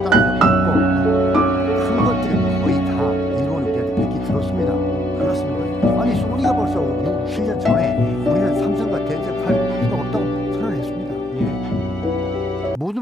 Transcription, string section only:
0.00 0.14 E4 medium
0.00 0.14 F#5 medium
0.14 3.97 A3 medium
0.14 3.98 C#4 medium
0.14 3.93 F#4 medium
3.96 7.61 B3 medium
3.96 7.62 D4 medium
3.96 7.61 F#4 medium
7.67 11.42 G3 medium
7.67 11.37 D4 medium
7.67 11.40 G4 medium
11.41 12.75 E4 soft
11.41 12.75 G4 soft
11.41 12.75 F#5 soft

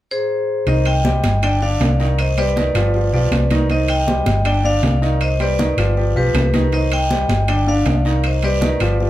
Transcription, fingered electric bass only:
0.67 1.19 C2 medium
1.23 1.76 G1 medium
1.80 2.69 C2 medium
2.74 3.10 G1 medium
3.13 3.30 B1 soft
3.31 4.20 C2 medium
4.26 4.79 G1 medium
4.83 5.72 C2 medium
5.77 6.13 G1 medium
6.15 6.33 B1 soft
6.34 7.23 C2 medium
7.28 7.82 G1 medium
7.86 8.75 C2 medium
8.80 9.09 G1 medium

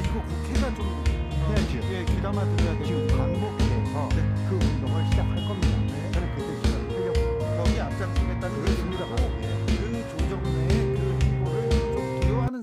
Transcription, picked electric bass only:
0.04 0.25 D#2 medium
0.29 0.60 D#2 medium
0.80 1.01 D#2 loud
1.06 1.27 D#2 medium
1.31 1.52 C#2 medium
1.57 1.77 D#2 medium
1.82 2.03 G1 medium
2.07 2.28 G#1 medium
2.33 2.64 G#1 medium
2.84 3.05 G#1 medium
3.09 3.30 G#1 medium
3.34 3.55 G1 medium
3.60 3.81 G#1 medium
3.85 4.06 G1 medium
4.10 4.31 G#1 medium
4.36 4.67 G#1 medium
4.87 5.08 G#1 medium
5.12 5.33 G#1 loud
5.38 5.58 G1 medium
5.62 5.83 G#1 medium
5.88 6.09 G#1 medium
6.13 6.34 A#1 loud
6.39 6.70 A#1 medium
6.90 7.10 A#1 medium
7.15 7.36 A#1 medium
7.40 7.61 G#1 medium
7.65 7.86 A#1 medium
7.91 8.12 G#1 medium
8.16 8.37 A#1 medium
8.41 8.73 A#1 medium
8.92 9.13 A#1 loud
9.17 9.38 A#1 medium
9.43 9.64 G#1 medium
9.68 9.89 A#1 medium
9.93 10.14 A#1 medium
10.19 10.40 C2 medium
10.45 10.76 C2 medium
10.95 11.16 C2 medium
11.21 11.42 C2 loud
11.46 11.67 A#1 medium
11.71 11.92 C2 medium
11.97 12.18 A#1 medium
12.22 12.43 C2 loud

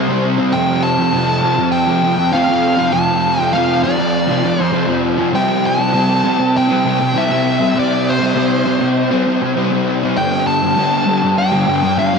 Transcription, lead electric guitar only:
0.00 0.19 C5 medium
0.53 0.83 G5 loud
0.83 1.71 A5 loud
1.72 2.34 G5 loud
2.33 2.95 F5 loud
2.92 3.40 A5 loud
3.40 3.55 G5 loud
3.53 3.83 F5 medium
3.83 4.63 D5 medium
4.63 5.00 C5 medium
5.35 5.66 G5 loud
5.66 6.57 A5 loud
6.57 7.19 G5 loud
7.18 7.79 E5 loud
7.79 8.09 D5 loud
8.09 9.85 C5 medium
10.17 10.47 G5 loud
10.47 11.38 A5 medium
11.38 11.98 G5 medium
11.99 12.19 F5 loud

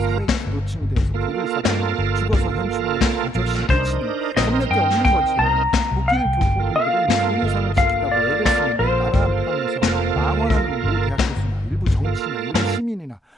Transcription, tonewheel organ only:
0.00 0.18 A#3 medium
0.00 0.18 F4 medium
0.00 0.18 A#4 medium
1.14 1.60 A#3 medium
1.14 1.61 F4 medium
1.14 1.61 A4 medium
1.63 2.27 A#3 medium
1.63 2.27 F4 medium
1.63 2.28 A4 loud
2.32 3.27 A#3 medium
2.32 3.27 F4 medium
2.32 3.28 A4 loud
3.35 3.66 A#3 medium
3.35 3.66 F4 medium
3.35 3.67 A4 medium
3.68 4.32 D4 medium
3.68 4.32 D#4 medium
3.68 4.32 A#4 medium
4.36 5.63 C4 medium
4.36 5.63 D#4 medium
4.36 5.63 A#4 medium
6.59 7.05 A#3 medium
6.59 7.05 F4 medium
6.59 7.06 A4 medium
7.08 7.72 A#3 medium
7.08 7.72 F4 medium
7.08 7.72 A4 medium
7.76 8.72 A#3 medium
7.76 8.72 F4 medium
7.76 8.72 A4 medium
8.79 9.11 A#3 medium
8.79 9.11 F4 medium
8.79 9.11 A4 medium
9.14 9.77 A#3 medium
9.14 9.77 F4 medium
9.14 9.77 A4 medium
9.81 11.08 A#3 medium
9.81 11.09 F4 medium
9.81 11.09 A4 loud
12.04 12.51 A#3 medium
12.04 12.51 F4 medium
12.04 12.51 A4 medium
12.54 12.81 A#3 medium
12.54 12.81 F4 medium
12.54 12.81 A4 loud

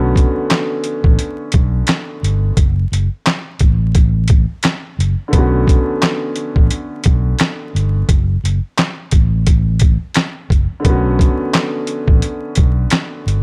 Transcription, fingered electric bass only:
0.00 0.23 B1 loud
1.04 1.16 A1 medium
1.54 1.81 B1 loud
2.23 2.50 G1 medium
2.57 2.84 F#1 loud
2.92 3.07 F#1 loud
3.61 4.45 A1 medium
4.99 5.14 F#1 medium
5.33 5.75 B1 loud
6.56 6.68 A1 medium
7.06 7.33 B1 loud
7.75 8.02 G1 medium
8.09 8.36 F#1 loud
8.44 8.59 F#1 loud
9.13 9.97 A1 loud
10.50 10.65 F#1 medium
10.85 11.27 B1 loud
12.08 12.20 A1 medium
12.58 12.84 B1 loud
13.27 13.43 G1 medium

